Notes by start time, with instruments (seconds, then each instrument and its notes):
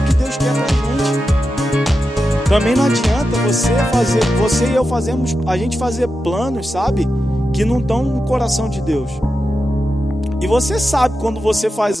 Already playing: fingered electric bass C#2, analog synth pad C#3 G#3 D#4, grand piano G#3 C#4 D#4 G#4 C#5
0.11 kick, closed hi-hat, shaker
0.25 horn section C4 C5, shaker
0.40 fingered electric bass C#3, grand piano G#3 C#4 D#4 G#4 C#5, open hi-hat, shaker
0.55 horn section A#3 A#4, shaker
0.69 fingered electric bass C#2, grand piano G#3 C#4 D#4 G#4 C#5, horn section G#3 G#4, kick, snare, clap, closed hi-hat, shaker
0.84 fingered electric bass C#2, shaker
0.98 fingered electric bass C#3, horn section G3 G4, grand piano G#3 C#4 D#4 G#4 D#5, open hi-hat, shaker
1.13 shaker
1.28 fingered electric bass C#2, grand piano G#3 C#4 D#4 G#4 C#5, horn section G#3 G#4, kick, closed hi-hat, shaker
1.43 shaker
1.57 fingered electric bass C#3, grand piano G#3 C#4 D#4 G#4 C#5, open hi-hat, shaker
1.72 fingered electric bass C#3, horn section C#4 C#5, shaker
1.87 fingered electric bass C#2, grand piano G#3 C#4 D#4 G#4 C#5, kick, snare, clap, closed hi-hat, shaker
2.02 shaker
2.16 fingered electric bass G#1, grand piano G#3 C#4 D#4 G#4 C#5, open hi-hat, shaker
2.31 shaker
2.46 fingered electric bass A#1, analog synth pad D3 A#3 F4, grand piano A#3 D4 F4 A#4 D5, kick, closed hi-hat, shaker
2.61 horn section C4 C5, shaker
2.75 fingered electric bass A#2, grand piano A#3 D4 F4 A#4 D5, open hi-hat, shaker
2.90 horn section A#3 A#4, shaker
3.04 fingered electric bass A#1, grand piano A#3 D4 F4 A#4 D5, horn section A#3 A#4, kick, snare, clap, closed hi-hat, shaker
3.19 fingered electric bass A#1, shaker
3.34 fingered electric bass A#2, grand piano A#3 D4 F4 A#4 D5, horn section A#3 A#4, open hi-hat, shaker
3.49 shaker
3.63 fingered electric bass A#1, grand piano A#3 D4 F4 A#4 D5, closed hi-hat, shaker
3.78 horn section C4 C5, shaker
3.93 fingered electric bass A#2, grand piano A#3 D4 F4 A#4 C5, open hi-hat, shaker
4.08 fingered electric bass A#2, horn section A#3 A#4, shaker
4.22 fingered electric bass A#1, grand piano A#3 D4 F4 A#4 D5, horn section A#3 A#4, snare, clap, closed hi-hat, shaker
4.37 shaker
4.52 fingered electric bass D2, grand piano A#3 D4 F4 A#4 D5, open hi-hat, shaker
4.66 shaker
4.81 fingered electric bass D#2, analog synth pad D#3 A#3 G4, grand piano G3 A#3 D#4 G4
5.40 finger snap
6.58 finger snap
6.87 fingered electric bass C2, analog synth pad D3 C4, grand piano G3 C4 D4 G4
7.75 finger snap
8.05 grand piano D5
8.34 grand piano F5
8.64 grand piano G5
8.93 grand piano G5, finger snap
9.22 fingered electric bass C#2, analog synth pad C#3 G#3 D#4, grand piano G#3 C#4 D#4 G#4 A#5
10.11 finger snap
11.28 finger snap
11.87 analog synth pad F3 C4 F4, grand piano G3 G#3 C4 F4